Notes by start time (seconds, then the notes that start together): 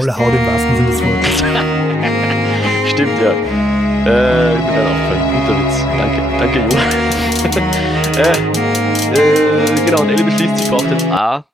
0.18 D#2 D#3 A#3 F#4
0.28 C#4 F#4
0.91 A#4
0.99 F#3
1.40 D#3
1.81 G#2 C4 D#4 G#4
1.97 G#4 C5
2.01 A#3
2.63 C4
3.03 A#3
3.44 C#2 C#3 G#3 C#4 E5
3.50 F#4
3.81 B4
4.25 E3 E5
4.67 D#3
5.28 C#3
5.89 C#3
6.30 C#3
6.71 D#2 D#3 A#3 D#4 F#4, closed hi-hat
6.84 G#4
6.91 closed hi-hat
7.01 C#5
7.12 closed hi-hat
7.32 closed hi-hat
7.35 closed hi-hat
7.39 closed hi-hat
7.44 F#5
7.52 F#3, closed hi-hat
7.73 closed hi-hat
7.93 D#3
8.04 closed hi-hat
8.14 closed hi-hat
8.24 closed hi-hat
8.34 G#2 C4 G#4, closed hi-hat
8.54 A#3, closed hi-hat
8.68 C5
8.75 closed hi-hat
8.95 closed hi-hat
8.99 closed hi-hat
9.02 closed hi-hat
9.16 C4, closed hi-hat
9.36 closed hi-hat
9.56 A#3
9.67 closed hi-hat
9.77 closed hi-hat
9.87 closed hi-hat
9.97 C#3 G#3 C#4 E5, closed hi-hat
10.18 closed hi-hat
10.27 F#4
10.33 B4
10.38 closed hi-hat
10.49 E5
10.58 closed hi-hat
10.62 closed hi-hat
10.65 closed hi-hat
10.79 E3, closed hi-hat
10.99 closed hi-hat